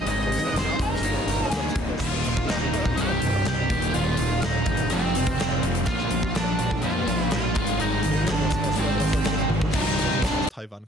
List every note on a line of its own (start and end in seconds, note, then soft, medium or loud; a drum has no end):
0.05 0.37 G#1 medium
0.05 0.79 G#2 medium
0.05 0.80 D#3 medium
0.05 0.55 G#3 medium
0.05 0.56 C4 medium
0.05 0.56 D#4 medium
0.05 0.52 D#5 loud
0.05 closed hi-hat medium
0.09 0.57 G#4 medium
0.32 closed hi-hat medium
0.54 0.70 F1 medium
0.54 0.80 G#3 medium
0.54 0.80 C4 medium
0.54 0.79 D#4 medium
0.54 snare loud
0.54 closed hi-hat medium
0.58 0.78 G#4 medium
0.58 0.82 C5 medium
0.79 0.95 F1 medium
0.79 1.03 G#3 medium
0.79 1.03 C4 medium
0.79 1.03 D#4 medium
0.79 1.02 G#4 medium
0.79 1.48 A#4 medium
0.79 kick medium
0.79 closed hi-hat medium
1.00 1.17 G1 medium
1.00 1.50 D#2 medium
1.00 1.51 A#2 medium
1.00 1.51 D#3 medium
1.00 1.52 G3 loud
1.00 1.52 A#3 medium
1.00 closed hi-hat medium
1.05 1.52 D#4 loud
1.27 1.42 G1 medium
1.27 closed hi-hat medium
1.48 1.67 D2 medium
1.48 1.74 G#4 medium
1.48 closed hi-hat loud
1.52 1.99 D#2 medium
1.52 1.99 A#2 medium
1.52 1.77 D#3 loud
1.52 1.77 G3 medium
1.52 1.76 A#3 medium
1.52 1.76 D#4 medium
1.52 snare loud
1.75 1.91 D1 medium
1.75 2.00 D#3 soft
1.75 2.00 G3 medium
1.75 2.00 A#3 medium
1.75 2.00 D#4 medium
1.75 kick medium
1.75 closed hi-hat medium
1.99 2.22 D#1 medium
1.99 2.23 D#2 medium
1.99 2.97 D#2 medium
1.99 2.23 A#2 medium
1.99 2.24 D#3 loud
1.99 2.46 F4 medium
1.99 2.50 F5 loud
1.99 kick loud
1.99 crash loud
2.24 2.47 D#1 medium
2.24 2.47 D#2 medium
2.24 2.47 A#2 medium
2.24 2.98 D#3 medium
2.24 closed hi-hat medium
2.37 kick medium
2.48 2.71 D#1 medium
2.48 2.71 D#2 medium
2.48 2.71 A#2 medium
2.48 2.98 A#3 medium
2.48 2.95 D#4 medium
2.48 2.99 D#5 medium
2.48 snare loud
2.48 closed hi-hat medium
2.72 2.95 D#1 medium
2.72 2.94 D#2 medium
2.72 2.95 A#2 medium
2.72 2.97 G3 medium
2.72 closed hi-hat medium
2.85 kick medium
2.96 3.19 C1 medium
2.96 3.18 C2 medium
2.96 3.70 C2 medium
2.96 3.19 G2 medium
2.96 3.20 C3 loud
2.96 closed hi-hat medium
3.01 3.44 G4 medium
3.01 3.44 G5 medium
3.19 3.44 C1 medium
3.19 3.42 C2 medium
3.19 3.43 G2 medium
3.19 3.71 G3 medium
3.19 closed hi-hat medium
3.44 3.67 C2 medium
3.44 3.68 C2 medium
3.44 3.67 G2 medium
3.44 3.71 D#4 medium
3.44 3.92 G4 medium
3.44 snare loud
3.44 closed hi-hat medium
3.48 3.97 G5 medium
3.68 3.92 D#1 medium
3.68 3.92 D#2 medium
3.68 3.95 D#2 medium
3.68 3.93 A#2 medium
3.68 3.93 D#3 medium
3.68 kick loud
3.68 closed hi-hat medium
3.82 closed hi-hat medium
3.94 4.17 D#1 loud
3.94 4.16 D#2 medium
3.94 4.92 D#2 medium
3.94 4.16 A#2 medium
3.94 4.18 D#3 loud
3.94 4.39 F4 medium
3.94 4.44 F5 loud
3.94 closed hi-hat medium
4.17 4.40 D#1 medium
4.17 4.40 D#2 medium
4.17 4.40 A#2 medium
4.17 4.92 D#3 medium
4.17 closed hi-hat medium
4.42 4.65 D#1 medium
4.42 4.64 D#2 medium
4.42 4.65 A#2 medium
4.42 4.92 A#3 medium
4.42 4.89 D#4 medium
4.42 4.94 D#5 medium
4.42 snare loud
4.42 closed hi-hat medium
4.66 4.90 G1 medium
4.66 4.88 D#2 medium
4.66 4.89 A#2 medium
4.66 4.92 G3 medium
4.66 kick medium
4.66 closed hi-hat medium
4.77 closed hi-hat medium
4.90 5.35 F1 medium
4.90 5.13 F2 loud
4.90 5.89 F2 medium
4.90 5.13 C3 medium
4.90 5.14 F3 loud
4.90 5.61 C4 medium
4.90 closed hi-hat medium
4.95 5.62 C5 medium
5.14 5.37 F2 medium
5.14 5.37 C3 medium
5.14 5.62 C4 medium
5.14 closed hi-hat medium
5.27 kick medium
5.27 closed hi-hat medium
5.37 5.60 F1 medium
5.37 5.60 F2 medium
5.37 5.61 C3 medium
5.37 5.88 F4 medium
5.37 snare loud
5.37 closed hi-hat medium
5.62 5.85 F1 medium
5.62 5.85 F2 medium
5.62 5.85 C3 medium
5.62 5.88 C4 medium
5.62 closed hi-hat medium
5.75 closed hi-hat medium
5.86 6.09 A#1 medium
5.86 6.10 A#2 medium
5.86 6.11 F3 loud
5.86 6.11 A#3 loud
5.86 6.33 F4 medium
5.86 6.36 F5 loud
5.86 kick loud
5.86 closed hi-hat medium
6.10 6.33 A#1 loud
6.10 6.34 A#2 medium
6.10 6.34 F3 medium
6.10 closed hi-hat medium
6.23 kick medium
6.35 6.57 A#1 medium
6.35 6.58 A#2 medium
6.35 6.58 F3 medium
6.35 6.81 D4 medium
6.35 6.82 D5 medium
6.35 snare loud
6.35 closed hi-hat medium
6.59 6.82 A#1 medium
6.59 6.81 A#2 medium
6.59 6.82 F3 medium
6.59 closed hi-hat medium
6.71 kick medium
6.82 7.05 F2 medium
6.82 7.05 A#2 medium
6.82 7.06 F3 medium
6.82 7.07 A#3 loud
6.82 7.29 F4 medium
6.82 7.32 F5 loud
6.82 closed hi-hat medium
7.06 7.29 A#1 medium
7.06 7.29 A#2 medium
7.06 7.30 F3 medium
7.06 closed hi-hat medium
7.30 7.54 A#1 medium
7.30 7.53 A#2 medium
7.30 7.54 F3 medium
7.30 7.78 F4 medium
7.30 7.80 F5 loud
7.30 snare loud
7.30 closed hi-hat medium
7.54 7.78 G#1 medium
7.54 7.77 G#2 medium
7.54 7.78 D#3 medium
7.54 7.79 G#3 loud
7.54 kick loud
7.54 closed hi-hat medium
7.67 closed hi-hat medium
7.78 8.03 G#1 medium
7.78 8.01 G#2 medium
7.78 8.01 D#3 medium
7.78 8.03 G#3 loud
7.78 8.26 D#4 medium
7.78 8.30 D#5 loud
7.78 closed hi-hat medium
8.02 8.27 G#1 medium
8.02 8.25 G#2 medium
8.02 8.26 D#3 medium
8.02 closed hi-hat medium
8.27 8.51 G#1 medium
8.27 8.50 G#2 medium
8.27 8.50 D#3 medium
8.27 8.75 D4 medium
8.27 snare loud
8.27 closed hi-hat medium
8.31 8.79 D5 medium
8.40 snare soft
8.50 8.74 G#1 medium
8.50 8.72 G#2 medium
8.50 8.73 D#3 medium
8.50 kick medium
8.50 closed hi-hat medium
8.64 closed hi-hat medium
8.74 9.22 G#1 medium
8.74 8.98 G#2 medium
8.74 8.99 D#3 loud
8.74 8.99 G#3 loud
8.74 closed hi-hat medium
8.79 9.47 C4 medium
8.79 9.47 C5 medium
9.00 9.23 G#2 medium
9.00 9.23 D#3 medium
9.00 closed hi-hat medium
9.13 kick medium
9.13 closed hi-hat medium
9.24 9.47 G#1 medium
9.24 9.47 G#2 medium
9.24 9.47 D#3 medium
9.24 snare loud
9.24 closed hi-hat medium
9.48 9.71 G#1 medium
9.48 9.71 G#2 medium
9.48 9.71 D#3 medium
9.48 high tom medium
9.61 kick medium
9.71 10.07 C1 medium
9.71 10.18 C2 medium
9.71 10.19 G2 loud
9.71 9.99 C3 medium
9.71 9.98 G3 loud
9.71 10.19 D#4 medium
9.71 9.96 D#4 loud
9.71 10.49 G4 medium
9.71 10.49 C5 medium
9.71 10.49 G5 medium
9.71 10.49 C6 medium
9.71 kick loud
9.71 crash loud
9.76 10.20 D#5 medium
9.86 closed hi-hat soft
9.97 10.21 C3 medium
9.97 10.22 G3 medium
9.97 10.22 D#4 medium
9.97 closed hi-hat medium
10.20 10.39 C1 medium
10.20 10.49 C2 medium
10.20 10.49 G2 medium
10.20 10.47 C3 loud
10.20 10.46 G3 medium
10.20 10.44 D#4 medium
10.20 kick medium
10.20 closed hi-hat loud
10.24 10.49 D4 medium
10.24 10.49 D5 medium
10.24 snare loud
10.45 10.49 D#4 medium